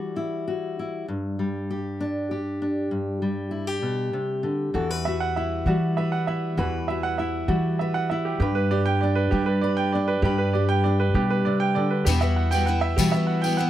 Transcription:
0.00 1.04 E3 medium
0.00 1.39 G3 soft
0.00 0.46 F#4 soft
0.16 0.77 E4 soft
0.48 1.05 F#4 soft
0.79 1.05 E4 soft
1.08 2.90 G2 medium
1.39 3.21 G3 soft
1.71 2.31 G4 soft
2.01 2.61 D4 soft
2.31 3.51 G4 soft
2.62 2.88 D4 soft
2.91 3.82 G2 medium
3.22 5.66 G3 soft
3.51 3.67 E4 soft
3.67 4.75 G4 soft
3.82 4.13 B2 soft
4.13 4.44 C3 medium
4.43 4.73 D3 soft
4.74 5.62 E2 medium
4.74 6.54 E3 medium
4.74 5.36 F#4 medium
4.74 4.90 A4 medium
4.90 5.97 B4 soft
5.05 5.67 F#4 medium
5.05 5.35 E5 medium
5.20 5.82 F#5 medium
5.36 6.27 E4 soft
5.36 5.95 E5 medium
5.66 6.54 E3 medium
5.66 7.48 G3 medium
5.66 6.28 F#4 medium
5.66 6.55 F#4 soft
5.97 6.58 B4 soft
5.97 6.26 E5 medium
6.12 6.73 F#5 medium
6.27 6.55 E4 soft
6.27 6.86 E5 medium
6.57 7.45 E2 medium
6.57 8.38 E3 medium
6.57 7.19 F#4 medium
6.57 7.81 B4 medium
6.88 7.47 F#4 soft
6.88 7.17 E5 medium
7.03 7.65 F#5 medium
7.18 8.10 E4 soft
7.18 7.78 E5 medium
7.48 8.37 E3 medium
7.48 9.31 G3 medium
7.48 8.10 F#4 medium
7.48 8.37 F#4 medium
7.79 8.42 B4 medium
7.79 8.08 E5 medium
7.94 8.41 F#5 medium
8.10 8.38 E4 soft
8.10 8.41 E5 medium
8.25 8.38 G4 medium
8.40 9.28 G2 medium
8.40 10.23 G2 medium
8.40 9.02 G4 medium
8.40 9.63 B4 medium
8.55 9.14 B4 medium
8.71 9.32 G4 medium
8.71 8.99 D5 medium
8.86 9.47 G5 medium
9.01 9.94 D4 soft
9.01 9.60 D5 medium
9.15 9.44 B4 medium
9.31 12.07 G3 medium
9.31 10.20 G3 medium
9.31 9.93 G4 medium
9.31 10.55 G4 medium
9.46 10.06 B4 medium
9.61 10.25 B4 medium
9.61 9.91 D5 medium
9.77 10.39 G5 medium
9.92 10.21 D4 soft
9.92 10.52 D5 medium
10.08 10.37 B4 medium
10.22 11.11 G2 medium
10.22 11.15 G2 medium
10.22 10.84 G4 medium
10.22 12.04 B4 medium
10.38 10.98 B4 medium
10.53 12.04 G4 medium
10.53 10.82 D5 medium
10.69 11.30 G5 medium
10.84 12.04 D4 medium
10.84 11.44 D5 medium
11.00 11.29 B4 medium
11.14 11.46 B2 medium
11.14 12.03 G3 medium
11.14 11.76 G4 medium
11.30 11.89 B4 medium
11.45 11.77 C3 medium
11.45 11.74 D5 medium
11.60 12.06 G5 medium
11.75 12.07 D3 medium
11.75 12.06 D5 medium
11.90 12.06 B4 medium
12.05 12.94 E2 medium
12.05 12.22 E2 medium
12.05 12.22 B2 medium
12.05 12.23 G3 medium
12.05 12.22 B3 medium
12.05 12.21 E4 medium
12.05 12.20 F#4 medium
12.05 12.67 G4 medium
12.05 tambourine medium
12.21 12.54 G3 soft
12.21 12.52 B3 soft
12.21 12.51 E4 soft
12.21 12.50 F#4 soft
12.21 12.80 E5 medium
12.21 tambourine soft
12.36 12.65 F#5 medium
12.51 12.66 G3 soft
12.51 12.67 B3 soft
12.51 12.68 E4 medium
12.51 12.68 F#4 medium
12.51 13.13 G5 medium
12.51 tambourine medium
12.66 12.98 G3 soft
12.66 12.98 B3 medium
12.66 12.98 E4 medium
12.66 13.25 F#5 medium
12.81 13.10 E5 medium
12.96 13.13 E2 medium
12.96 13.14 B2 medium
12.96 13.70 E3 medium
12.96 13.14 G3 medium
12.96 13.14 B3 medium
12.96 13.13 E4 medium
12.96 13.12 F#4 medium
12.96 13.58 G4 medium
12.96 tambourine medium
13.12 13.44 B3 soft
13.12 13.44 E4 medium
13.12 13.42 F#4 soft
13.12 13.70 E5 medium
13.16 13.46 G3 soft
13.27 13.56 F#5 medium
13.42 13.58 B3 soft
13.42 13.59 E4 soft
13.42 13.59 F#4 soft
13.42 13.70 G5 medium
13.42 tambourine medium
13.47 13.57 G3 soft
13.57 13.70 G3 medium
13.57 13.70 B3 medium
13.57 13.70 E4 medium
13.57 13.70 F#5 medium

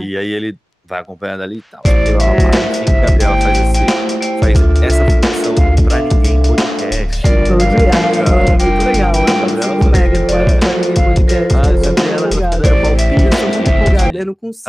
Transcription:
1.85 2.32 A1 loud
1.85 3.11 A3 medium
1.85 3.12 E4 medium
1.85 3.12 G4 medium
1.85 3.12 C5 loud
1.85 2.15 D5 loud
1.85 kick loud
1.85 closed hi-hat loud
2.06 closed hi-hat soft
2.19 2.83 E5 medium
2.19 closed hi-hat medium
2.38 2.50 G1 loud
2.38 kick loud
2.38 closed hi-hat medium
2.53 snare loud
2.53 snare medium
2.53 closed hi-hat medium
2.74 closed hi-hat medium
2.86 3.56 G1 loud
2.86 3.16 E5 medium
2.86 kick medium
2.86 closed hi-hat medium
3.07 kick loud
3.07 closed hi-hat medium
3.20 4.15 A3 medium
3.20 4.15 E4 medium
3.20 4.15 G4 medium
3.20 4.15 C5 loud
3.20 3.71 G5 loud
3.20 closed hi-hat loud
3.41 closed hi-hat medium
3.54 3.83 A1 medium
3.54 closed hi-hat medium
3.74 4.04 G5 medium
3.74 closed hi-hat medium
3.88 snare loud
3.88 closed hi-hat loud
4.09 closed hi-hat soft
4.20 4.52 A3 medium
4.20 4.52 E4 medium
4.20 4.53 G4 medium
4.20 4.53 C5 medium
4.20 closed hi-hat medium
4.42 4.53 A1 medium
4.42 kick medium
4.42 closed hi-hat soft
4.55 4.84 D2 loud
4.55 5.81 D4 medium
4.55 5.81 F4 loud
4.55 5.81 A4 medium
4.55 5.81 E5 medium
4.55 kick loud
4.55 closed hi-hat loud
4.76 closed hi-hat soft
4.89 5.06 C2 medium
4.89 5.19 E5 medium
4.89 closed hi-hat medium
5.08 kick loud
5.08 closed hi-hat medium
5.23 snare loud
5.23 snare medium
5.23 closed hi-hat medium
5.44 closed hi-hat soft
5.57 5.86 D2 medium
5.57 5.75 F5 medium
5.57 kick medium
5.57 closed hi-hat medium
5.77 kick loud
5.77 closed hi-hat medium
5.89 6.84 D4 medium
5.89 6.84 A4 medium
5.89 6.85 E5 medium
5.89 6.85 F5 loud
5.89 closed hi-hat medium
6.10 kick medium
6.10 closed hi-hat medium
6.24 6.52 C2 medium
6.24 closed hi-hat medium
6.44 closed hi-hat medium
6.58 snare loud
6.58 closed hi-hat loud
6.79 closed hi-hat soft
6.91 7.20 D1 loud
6.91 closed hi-hat medium
7.13 closed hi-hat soft
7.23 7.71 G1 loud
7.23 8.51 G3 loud
7.23 8.51 D4 medium
7.23 8.51 F4 medium
7.23 8.51 A#4 loud
7.23 7.54 D5 loud
7.23 kick loud
7.23 closed hi-hat loud
7.45 closed hi-hat soft
7.58 8.22 F5 medium
7.58 closed hi-hat medium
7.78 7.90 F1 loud
7.78 kick loud
7.78 closed hi-hat medium
7.92 snare loud
7.92 snare medium
7.92 closed hi-hat medium
8.13 closed hi-hat soft
8.26 8.84 F1 loud
8.26 8.57 F5 medium
8.26 kick medium
8.26 closed hi-hat medium
8.47 kick loud
8.47 closed hi-hat medium
8.59 9.54 G3 medium
8.59 9.54 D4 medium
8.59 9.54 F4 medium
8.59 9.55 A#4 loud
8.59 9.10 G5 medium
8.59 closed hi-hat medium
8.80 closed hi-hat medium
8.93 9.22 G1 medium
8.93 closed hi-hat medium
9.13 9.44 G5 medium
9.13 closed hi-hat medium
9.27 snare loud
9.27 snare medium
9.27 closed hi-hat loud
9.48 closed hi-hat soft
9.62 9.93 G3 medium
9.62 9.93 D4 medium
9.62 9.92 F4 medium
9.62 9.93 A#4 medium
9.62 closed hi-hat medium
9.81 9.93 C2 medium
9.81 kick medium
9.81 closed hi-hat soft
9.93 10.23 F1 loud
9.93 11.20 F3 loud
9.93 11.20 F4 medium
9.93 11.20 A4 medium
9.93 11.20 C5 loud
9.93 kick loud
9.93 closed hi-hat loud
10.15 closed hi-hat soft
10.28 10.45 F1 medium
10.28 10.58 D5 medium
10.28 closed hi-hat medium
10.47 kick loud
10.47 closed hi-hat medium
10.61 snare loud
10.61 snare medium
10.61 closed hi-hat medium
10.83 closed hi-hat soft
10.96 11.25 G1 loud
10.96 11.14 F5 medium
10.96 kick medium
10.96 closed hi-hat medium
11.16 kick loud
11.16 closed hi-hat medium
11.28 12.23 F3 medium
11.28 12.23 F4 medium
11.28 12.23 A4 medium
11.28 12.23 C5 loud
11.28 closed hi-hat loud
11.50 kick medium
11.50 closed hi-hat medium
11.63 11.92 F1 medium
11.63 kick medium
11.63 closed hi-hat medium
11.83 closed hi-hat medium
11.97 snare loud
11.97 closed hi-hat loud
12.18 closed hi-hat soft
12.30 12.59 E1 loud
12.30 closed hi-hat medium
12.52 closed hi-hat soft
12.64 13.10 A1 loud
12.64 14.10 C3 medium
12.64 13.90 A3 loud
12.64 14.10 A3 medium
12.64 13.90 E4 medium
12.64 14.10 G4 medium
12.64 13.90 G4 medium
12.64 13.90 C5 loud
12.64 12.94 D5 loud
12.64 kick loud
12.64 closed hi-hat loud
12.85 closed hi-hat soft
12.98 13.61 E5 medium
12.98 closed hi-hat medium
13.17 13.29 G1 medium
13.17 kick loud
13.17 closed hi-hat medium
13.32 snare loud
13.32 snare medium
13.32 closed hi-hat medium
13.53 closed hi-hat soft
13.65 14.10 G1 loud
13.65 13.95 E5 medium
13.65 kick medium
13.65 closed hi-hat medium
13.86 kick loud
13.86 closed hi-hat medium
13.99 14.10 A3 medium
13.99 14.10 E4 medium
13.99 14.10 G4 medium
13.99 14.10 C5 loud
13.99 14.10 G5 loud
13.99 closed hi-hat medium

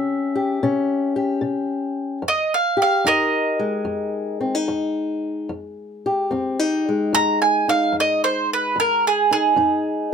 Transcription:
0.00 0.56 C3 medium
0.00 0.61 C#4 medium
0.00 0.34 G4 medium
0.00 1.37 E5 medium
0.36 1.15 G4 medium
0.63 1.38 C3 medium
0.63 2.22 C#4 medium
1.16 2.21 G4 medium
1.41 2.18 C3 medium
2.22 2.99 F2 medium
2.28 2.52 D#5 medium
2.54 2.79 F5 medium
2.77 5.52 G4 medium
2.82 3.06 F5 medium
3.04 3.81 F2 medium
3.04 4.40 D#4 medium
3.04 4.65 A#4 medium
3.04 4.66 D#5 medium
3.59 6.88 G#3 medium
3.85 4.62 F2 medium
4.41 4.55 C4 soft
4.55 5.50 D#4 soft
4.68 5.44 F2 medium
5.49 6.26 F2 medium
6.06 8.79 G4 medium
6.31 7.08 F2 medium
6.31 6.59 C4 medium
6.59 7.67 D#4 soft
6.89 10.12 G#3 medium
7.13 7.89 F2 medium
7.13 7.40 A#5 loud
7.42 7.67 G#5 medium
7.68 8.79 D#4 medium
7.68 7.95 F5 medium
7.92 8.70 F2 medium
8.00 8.24 D#5 medium
8.24 8.49 C5 medium
8.53 8.78 B4 medium
8.76 9.52 F2 medium
8.80 9.04 A#4 medium
9.07 9.32 G#4 medium
9.31 9.57 D#4 medium
9.31 10.13 G#4 medium
9.56 10.13 F2 medium
9.56 10.13 D#4 medium

